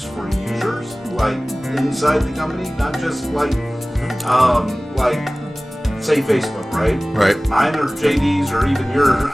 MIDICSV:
0, 0, Header, 1, 6, 480
1, 0, Start_track
1, 0, Tempo, 582524
1, 981, Time_signature, 4, 2, 24, 8
1, 7618, End_track
2, 0, Start_track
2, 0, Title_t, "Flute"
2, 0, Program_c, 0, 73
2, 6736, Note_on_c, 0, 82, 108
2, 6979, Note_on_c, 0, 79, 101
2, 6992, Note_off_c, 0, 82, 0
2, 7618, Note_off_c, 0, 79, 0
2, 7618, End_track
3, 0, Start_track
3, 0, Title_t, "Analog synth pad"
3, 0, Program_c, 1, 89
3, 0, Note_on_c, 1, 55, 74
3, 0, Note_on_c, 1, 62, 72
3, 0, Note_on_c, 1, 65, 64
3, 0, Note_on_c, 1, 70, 86
3, 961, Note_off_c, 1, 62, 0
3, 961, Note_off_c, 1, 70, 0
3, 962, Note_off_c, 1, 65, 0
3, 981, Note_on_c, 1, 48, 74
3, 983, Note_on_c, 1, 58, 64
3, 984, Note_on_c, 1, 64, 84
3, 2866, Note_off_c, 1, 55, 0
3, 2882, Note_off_c, 1, 48, 0
3, 2883, Note_off_c, 1, 58, 0
3, 2883, Note_off_c, 1, 64, 0
3, 2902, Note_on_c, 1, 62, 87
3, 2902, Note_on_c, 1, 69, 77
3, 2903, Note_on_c, 1, 58, 65
3, 4802, Note_off_c, 1, 62, 0
3, 4803, Note_off_c, 1, 58, 0
3, 4822, Note_on_c, 1, 60, 67
3, 4822, Note_on_c, 1, 67, 78
3, 6709, Note_off_c, 1, 69, 0
3, 6722, Note_off_c, 1, 60, 0
3, 6722, Note_off_c, 1, 67, 0
3, 6737, Note_on_c, 1, 62, 65
3, 6737, Note_on_c, 1, 70, 89
3, 6738, Note_on_c, 1, 65, 64
3, 6739, Note_on_c, 1, 55, 74
3, 7618, Note_off_c, 1, 55, 0
3, 7618, Note_off_c, 1, 62, 0
3, 7618, Note_off_c, 1, 65, 0
3, 7618, Note_off_c, 1, 70, 0
3, 7618, End_track
4, 0, Start_track
4, 0, Title_t, "Steel-string acoustic guitar"
4, 0, Program_c, 2, 25
4, 0, Note_on_c, 2, 43, 79
4, 0, Note_on_c, 2, 55, 68
4, 0, Note_on_c, 2, 62, 56
4, 0, Note_on_c, 2, 67, 60
4, 20, Note_on_c, 2, 58, 58
4, 256, Note_off_c, 2, 67, 0
4, 259, Note_on_c, 2, 67, 69
4, 496, Note_off_c, 2, 58, 0
4, 499, Note_on_c, 2, 58, 60
4, 730, Note_off_c, 2, 62, 0
4, 740, Note_on_c, 2, 62, 61
4, 979, Note_off_c, 2, 55, 0
4, 980, Note_off_c, 2, 43, 0
4, 980, Note_on_c, 2, 48, 83
4, 1029, Note_off_c, 2, 62, 0
4, 1220, Note_on_c, 2, 64, 56
4, 1245, Note_off_c, 2, 58, 0
4, 1455, Note_off_c, 2, 67, 0
4, 1458, Note_on_c, 2, 67, 64
4, 1686, Note_off_c, 2, 64, 0
4, 1696, Note_on_c, 2, 64, 59
4, 1940, Note_on_c, 2, 58, 62
4, 2169, Note_off_c, 2, 67, 0
4, 2179, Note_on_c, 2, 67, 64
4, 2416, Note_off_c, 2, 58, 0
4, 2420, Note_on_c, 2, 58, 66
4, 2646, Note_off_c, 2, 64, 0
4, 2656, Note_on_c, 2, 64, 62
4, 2896, Note_on_c, 2, 46, 84
4, 2901, Note_off_c, 2, 48, 0
4, 2946, Note_off_c, 2, 64, 0
4, 2948, Note_off_c, 2, 67, 0
4, 3138, Note_on_c, 2, 62, 56
4, 3377, Note_on_c, 2, 69, 65
4, 3401, Note_off_c, 2, 58, 0
4, 3608, Note_off_c, 2, 62, 0
4, 3618, Note_on_c, 2, 62, 61
4, 3858, Note_on_c, 2, 58, 63
4, 4095, Note_off_c, 2, 69, 0
4, 4098, Note_on_c, 2, 69, 69
4, 4331, Note_off_c, 2, 58, 0
4, 4341, Note_on_c, 2, 58, 60
4, 4568, Note_off_c, 2, 62, 0
4, 4578, Note_on_c, 2, 62, 65
4, 4815, Note_off_c, 2, 46, 0
4, 4818, Note_on_c, 2, 45, 82
4, 4867, Note_off_c, 2, 62, 0
4, 4869, Note_off_c, 2, 58, 0
4, 5060, Note_on_c, 2, 64, 57
4, 5294, Note_off_c, 2, 69, 0
4, 5297, Note_on_c, 2, 69, 65
4, 5525, Note_off_c, 2, 64, 0
4, 5535, Note_on_c, 2, 64, 57
4, 5776, Note_on_c, 2, 60, 61
4, 6005, Note_off_c, 2, 69, 0
4, 6015, Note_on_c, 2, 69, 69
4, 6241, Note_off_c, 2, 60, 0
4, 6251, Note_on_c, 2, 60, 62
4, 6479, Note_off_c, 2, 64, 0
4, 6489, Note_on_c, 2, 64, 62
4, 6727, Note_off_c, 2, 45, 0
4, 6730, Note_on_c, 2, 43, 84
4, 6783, Note_off_c, 2, 64, 0
4, 6784, Note_off_c, 2, 60, 0
4, 6786, Note_off_c, 2, 69, 0
4, 6972, Note_on_c, 2, 62, 57
4, 7211, Note_on_c, 2, 67, 68
4, 7441, Note_off_c, 2, 62, 0
4, 7450, Note_on_c, 2, 62, 61
4, 7618, Note_off_c, 2, 43, 0
4, 7618, Note_off_c, 2, 62, 0
4, 7618, Note_off_c, 2, 67, 0
4, 7618, End_track
5, 0, Start_track
5, 0, Title_t, "Cello"
5, 0, Program_c, 3, 42
5, 381, Note_on_c, 3, 46, 95
5, 457, Note_off_c, 3, 46, 0
5, 978, Note_on_c, 3, 48, 83
5, 1056, Note_off_c, 3, 48, 0
5, 1343, Note_on_c, 3, 48, 88
5, 1418, Note_off_c, 3, 48, 0
5, 1704, Note_on_c, 3, 36, 86
5, 1779, Note_off_c, 3, 36, 0
5, 2421, Note_on_c, 3, 48, 85
5, 2497, Note_off_c, 3, 48, 0
5, 2658, Note_on_c, 3, 36, 77
5, 2812, Note_off_c, 3, 36, 0
5, 2906, Note_on_c, 3, 46, 90
5, 2979, Note_off_c, 3, 46, 0
5, 3258, Note_on_c, 3, 46, 91
5, 3335, Note_off_c, 3, 46, 0
5, 3621, Note_on_c, 3, 41, 86
5, 3697, Note_off_c, 3, 41, 0
5, 4217, Note_on_c, 3, 50, 95
5, 4295, Note_off_c, 3, 50, 0
5, 4820, Note_on_c, 3, 45, 91
5, 4896, Note_off_c, 3, 45, 0
5, 5179, Note_on_c, 3, 45, 86
5, 5256, Note_off_c, 3, 45, 0
5, 5537, Note_on_c, 3, 40, 86
5, 5615, Note_off_c, 3, 40, 0
5, 6617, Note_on_c, 3, 48, 94
5, 6695, Note_off_c, 3, 48, 0
5, 6732, Note_on_c, 3, 43, 92
5, 6812, Note_off_c, 3, 43, 0
5, 7100, Note_on_c, 3, 43, 88
5, 7176, Note_off_c, 3, 43, 0
5, 7461, Note_on_c, 3, 38, 84
5, 7537, Note_off_c, 3, 38, 0
5, 7618, End_track
6, 0, Start_track
6, 0, Title_t, "Drums"
6, 28, Note_on_c, 9, 69, 30
6, 110, Note_off_c, 9, 69, 0
6, 140, Note_on_c, 9, 45, 68
6, 223, Note_off_c, 9, 45, 0
6, 265, Note_on_c, 9, 36, 100
6, 268, Note_on_c, 9, 69, 64
6, 347, Note_off_c, 9, 36, 0
6, 351, Note_off_c, 9, 69, 0
6, 389, Note_on_c, 9, 69, 42
6, 471, Note_off_c, 9, 69, 0
6, 505, Note_on_c, 9, 38, 95
6, 505, Note_on_c, 9, 45, 69
6, 512, Note_on_c, 9, 69, 30
6, 587, Note_off_c, 9, 38, 0
6, 587, Note_off_c, 9, 45, 0
6, 594, Note_off_c, 9, 69, 0
6, 747, Note_on_c, 9, 69, 68
6, 829, Note_off_c, 9, 69, 0
6, 863, Note_on_c, 9, 45, 72
6, 870, Note_on_c, 9, 69, 39
6, 946, Note_off_c, 9, 45, 0
6, 953, Note_off_c, 9, 69, 0
6, 980, Note_on_c, 9, 36, 98
6, 991, Note_on_c, 9, 69, 34
6, 1062, Note_off_c, 9, 36, 0
6, 1073, Note_off_c, 9, 69, 0
6, 1222, Note_on_c, 9, 45, 68
6, 1229, Note_on_c, 9, 69, 74
6, 1304, Note_off_c, 9, 45, 0
6, 1311, Note_off_c, 9, 69, 0
6, 1349, Note_on_c, 9, 69, 41
6, 1431, Note_off_c, 9, 69, 0
6, 1461, Note_on_c, 9, 38, 88
6, 1468, Note_on_c, 9, 69, 30
6, 1544, Note_off_c, 9, 38, 0
6, 1551, Note_off_c, 9, 69, 0
6, 1580, Note_on_c, 9, 45, 64
6, 1663, Note_off_c, 9, 45, 0
6, 1709, Note_on_c, 9, 69, 70
6, 1791, Note_off_c, 9, 69, 0
6, 1819, Note_on_c, 9, 36, 97
6, 1827, Note_on_c, 9, 69, 39
6, 1901, Note_off_c, 9, 36, 0
6, 1910, Note_off_c, 9, 69, 0
6, 1941, Note_on_c, 9, 45, 65
6, 1948, Note_on_c, 9, 69, 30
6, 2023, Note_off_c, 9, 45, 0
6, 2030, Note_off_c, 9, 69, 0
6, 2063, Note_on_c, 9, 38, 27
6, 2145, Note_off_c, 9, 38, 0
6, 2189, Note_on_c, 9, 69, 65
6, 2272, Note_off_c, 9, 69, 0
6, 2300, Note_on_c, 9, 36, 91
6, 2302, Note_on_c, 9, 45, 68
6, 2309, Note_on_c, 9, 69, 40
6, 2383, Note_off_c, 9, 36, 0
6, 2384, Note_off_c, 9, 45, 0
6, 2391, Note_off_c, 9, 69, 0
6, 2422, Note_on_c, 9, 38, 100
6, 2429, Note_on_c, 9, 69, 31
6, 2505, Note_off_c, 9, 38, 0
6, 2512, Note_off_c, 9, 69, 0
6, 2663, Note_on_c, 9, 45, 69
6, 2670, Note_on_c, 9, 69, 74
6, 2745, Note_off_c, 9, 45, 0
6, 2752, Note_off_c, 9, 69, 0
6, 2791, Note_on_c, 9, 69, 41
6, 2874, Note_off_c, 9, 69, 0
6, 2905, Note_on_c, 9, 36, 120
6, 2910, Note_on_c, 9, 69, 35
6, 2987, Note_off_c, 9, 36, 0
6, 2993, Note_off_c, 9, 69, 0
6, 3147, Note_on_c, 9, 69, 72
6, 3229, Note_off_c, 9, 69, 0
6, 3258, Note_on_c, 9, 36, 104
6, 3267, Note_on_c, 9, 69, 44
6, 3341, Note_off_c, 9, 36, 0
6, 3350, Note_off_c, 9, 69, 0
6, 3379, Note_on_c, 9, 38, 94
6, 3379, Note_on_c, 9, 45, 69
6, 3386, Note_on_c, 9, 69, 32
6, 3461, Note_off_c, 9, 38, 0
6, 3461, Note_off_c, 9, 45, 0
6, 3468, Note_off_c, 9, 69, 0
6, 3625, Note_on_c, 9, 69, 78
6, 3707, Note_off_c, 9, 69, 0
6, 3732, Note_on_c, 9, 36, 52
6, 3738, Note_on_c, 9, 45, 63
6, 3745, Note_on_c, 9, 69, 39
6, 3814, Note_off_c, 9, 36, 0
6, 3821, Note_off_c, 9, 45, 0
6, 3828, Note_off_c, 9, 69, 0
6, 3869, Note_on_c, 9, 69, 32
6, 3951, Note_off_c, 9, 69, 0
6, 4100, Note_on_c, 9, 36, 96
6, 4100, Note_on_c, 9, 45, 69
6, 4107, Note_on_c, 9, 69, 78
6, 4182, Note_off_c, 9, 36, 0
6, 4183, Note_off_c, 9, 45, 0
6, 4190, Note_off_c, 9, 69, 0
6, 4227, Note_on_c, 9, 69, 41
6, 4310, Note_off_c, 9, 69, 0
6, 4340, Note_on_c, 9, 38, 92
6, 4347, Note_on_c, 9, 69, 35
6, 4422, Note_off_c, 9, 38, 0
6, 4429, Note_off_c, 9, 69, 0
6, 4461, Note_on_c, 9, 45, 58
6, 4544, Note_off_c, 9, 45, 0
6, 4591, Note_on_c, 9, 69, 79
6, 4673, Note_off_c, 9, 69, 0
6, 4709, Note_on_c, 9, 69, 43
6, 4791, Note_off_c, 9, 69, 0
6, 4818, Note_on_c, 9, 36, 113
6, 4823, Note_on_c, 9, 45, 74
6, 4830, Note_on_c, 9, 69, 30
6, 4901, Note_off_c, 9, 36, 0
6, 4906, Note_off_c, 9, 45, 0
6, 4913, Note_off_c, 9, 69, 0
6, 5066, Note_on_c, 9, 69, 76
6, 5149, Note_off_c, 9, 69, 0
6, 5179, Note_on_c, 9, 45, 67
6, 5186, Note_on_c, 9, 69, 39
6, 5261, Note_off_c, 9, 45, 0
6, 5268, Note_off_c, 9, 69, 0
6, 5301, Note_on_c, 9, 38, 84
6, 5308, Note_on_c, 9, 69, 28
6, 5383, Note_off_c, 9, 38, 0
6, 5390, Note_off_c, 9, 69, 0
6, 5540, Note_on_c, 9, 45, 67
6, 5547, Note_on_c, 9, 69, 72
6, 5622, Note_off_c, 9, 45, 0
6, 5629, Note_off_c, 9, 69, 0
6, 5655, Note_on_c, 9, 36, 91
6, 5668, Note_on_c, 9, 69, 38
6, 5738, Note_off_c, 9, 36, 0
6, 5750, Note_off_c, 9, 69, 0
6, 5786, Note_on_c, 9, 69, 30
6, 5868, Note_off_c, 9, 69, 0
6, 5897, Note_on_c, 9, 38, 29
6, 5897, Note_on_c, 9, 45, 73
6, 5980, Note_off_c, 9, 38, 0
6, 5980, Note_off_c, 9, 45, 0
6, 6023, Note_on_c, 9, 69, 72
6, 6105, Note_off_c, 9, 69, 0
6, 6136, Note_on_c, 9, 36, 89
6, 6144, Note_on_c, 9, 69, 42
6, 6219, Note_off_c, 9, 36, 0
6, 6226, Note_off_c, 9, 69, 0
6, 6257, Note_on_c, 9, 45, 71
6, 6264, Note_on_c, 9, 69, 33
6, 6339, Note_off_c, 9, 45, 0
6, 6346, Note_off_c, 9, 69, 0
6, 6377, Note_on_c, 9, 38, 80
6, 6459, Note_off_c, 9, 38, 0
6, 6500, Note_on_c, 9, 69, 68
6, 6561, Note_off_c, 9, 69, 0
6, 6561, Note_on_c, 9, 69, 57
6, 6613, Note_on_c, 9, 45, 70
6, 6620, Note_off_c, 9, 69, 0
6, 6620, Note_on_c, 9, 69, 46
6, 6682, Note_off_c, 9, 69, 0
6, 6682, Note_on_c, 9, 69, 39
6, 6696, Note_off_c, 9, 45, 0
6, 6731, Note_on_c, 9, 36, 104
6, 6734, Note_on_c, 9, 45, 78
6, 6741, Note_off_c, 9, 69, 0
6, 6741, Note_on_c, 9, 69, 34
6, 6813, Note_off_c, 9, 36, 0
6, 6816, Note_off_c, 9, 45, 0
6, 6823, Note_off_c, 9, 69, 0
6, 6979, Note_on_c, 9, 69, 78
6, 7062, Note_off_c, 9, 69, 0
6, 7094, Note_on_c, 9, 45, 67
6, 7099, Note_on_c, 9, 36, 93
6, 7101, Note_on_c, 9, 69, 40
6, 7177, Note_off_c, 9, 45, 0
6, 7181, Note_off_c, 9, 36, 0
6, 7184, Note_off_c, 9, 69, 0
6, 7214, Note_on_c, 9, 38, 92
6, 7221, Note_on_c, 9, 69, 29
6, 7297, Note_off_c, 9, 38, 0
6, 7304, Note_off_c, 9, 69, 0
6, 7453, Note_on_c, 9, 45, 73
6, 7460, Note_on_c, 9, 69, 65
6, 7536, Note_off_c, 9, 45, 0
6, 7543, Note_off_c, 9, 69, 0
6, 7576, Note_on_c, 9, 36, 59
6, 7583, Note_on_c, 9, 69, 42
6, 7618, Note_off_c, 9, 36, 0
6, 7618, Note_off_c, 9, 69, 0
6, 7618, End_track
0, 0, End_of_file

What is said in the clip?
for users, like inside the company, not just like, um, like say Facebook, right? Right. Mine or JD's or even your